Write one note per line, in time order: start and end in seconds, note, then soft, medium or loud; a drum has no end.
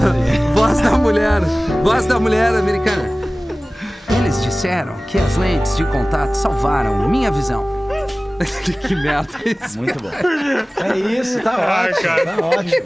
0.00 0.89 A#1 medium
0.00 1.67 F3 medium
0.00 1.68 A#3 soft
0.00 0.29 C4 medium
0.00 1.67 C4 soft
0.00 1.67 D4 soft
0.00 1.70 G#4 medium
0.27 1.35 D4 medium
0.56 brush sweep soft
0.56 snare soft
0.56 hi-hat pedal soft
0.93 1.28 D2 soft
1.29 1.65 D#2 medium
1.38 1.69 E4 medium
1.67 3.66 D2 medium
1.67 4.09 E3 soft
1.67 4.08 A3 soft
1.67 4.10 C4 soft
1.67 4.10 D4 soft
1.67 4.09 F#4 medium
1.67 brush sweep soft
1.74 3.69 F#4 medium
2.86 brush sweep soft
2.86 snare soft
2.86 hi-hat pedal soft
3.70 muted upright bass stroke soft
4.08 4.58 G1 medium
4.08 4.61 G2 medium
4.08 4.62 G3 soft
4.08 4.62 A3 medium
4.08 4.62 B3 medium
4.08 4.63 F#4 medium
4.08 kick soft
4.08 snare medium
4.15 4.61 G4 medium
5.15 9.22 G1 medium
5.15 9.24 G2 medium
5.15 9.25 G3 soft
5.15 9.26 A3 soft
5.15 9.27 B3 soft
5.15 9.28 G4 medium
5.15 kick soft
5.15 crash medium
5.21 9.27 G4 medium
5.36 9.41 A4 soft
5.43 9.49 D5 soft
5.51 9.57 F#5 soft
5.61 9.66 A5 soft
5.71 9.76 D6 soft
5.81 9.87 F#6 soft
5.92 9.98 A6 soft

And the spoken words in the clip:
voz da mulher, voz da mulher americana. Eles disseram que as lentes de contato salvaram minha visão. que merda isso. Muito bom. É isso, tá Ah, ótimo. cara, Tá ótimo.